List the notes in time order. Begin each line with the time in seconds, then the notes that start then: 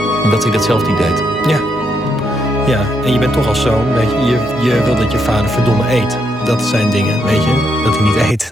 Already playing: G#1 G#2 D#3 G#3 B3 D#4 G#4 B4 D#5 C#6
0.12 B3 D#4 D#5
0.31 G#3 B3 D#4 B4
0.53 G#1 D#2 G#2 B3 D#4 D#5 B5
0.74 G#3 B3 D#4 B4
0.95 B3 D#4 D#5
1.16 G#3 B3 D#4 B4
1.37 G#1 G#2 G#3 B3 D#4 D#5
1.58 G#3 B3 D#4 B4
1.80 B3 D#4 D#5 A#5
2.01 C#3 G#3 B3 D#4 B4
2.07 G#3
2.12 C#4
2.16 C#5
2.21 C#2 C#3 E3 C#4 D#4 G#4 D#5 G#5
2.42 G#3 C#4 E4 E5
2.64 E3 C#4 D#4 D#5
2.84 G#3 C#4 E4 E5
3.04 C#2 C#3 E3 G#3 C#4 D#4 D#5 F#5
3.25 G#3 C#4 E4 E5
3.46 E3 C#4 D#4 D#5
3.66 G#3 C#4 E4 E5
3.86 C#2 G#2 C#3 E3 C#4 D#4 D#5 E5
4.07 G#3 C#4 E4 E5
4.28 E3 C#4 D#4 D#5
4.49 G#3 C#4 E4 E5
4.68 C#2 C#3 D#3 E3 G#3 C#4 D#4 C#5 D#5
4.88 G#3 C#4 E4 E5
5.09 E3 C#4 D#4 D#5
5.30 G#3 C#4 E4 E5
5.34 B2
5.39 G#3
5.44 B3
5.48 B3 D#5
5.52 B1 B2 B3 D#4 G#5
5.73 G#3 B3 D#4 B4
5.94 B3 D#4 D#5
6.18 G#3 B3 D#4 B4
6.38 B1 B2 G#3 B3 D#4 D#5 D#6
6.61 G#3 B3 D#4 B4
6.81 B3 D#4 D#5
7.02 D#3 G#3 B3 D#4 B4
7.09 G3
7.13 A#3
7.18 D#3 D#5
7.22 D#2 D#3 G3 D#4 G4 A#4 D#5 C#6
7.43 A#3 C#4 G4 C#5
7.63 G3 D#4 A#4 D#5
7.82 A#3 C#4 G4 C#5
8.02 D#2 D#3 G3 D#4 A#4 D#5
8.23 A#3 C#4 G4 C#5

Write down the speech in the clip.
Omdat hij dat zelf niet deed? Ja. Ja, en je bent toch als zoon, weet je. Je, je wil dat je vader verdomme eet. Dat zijn dingen, weet je. Dat hij niet eet.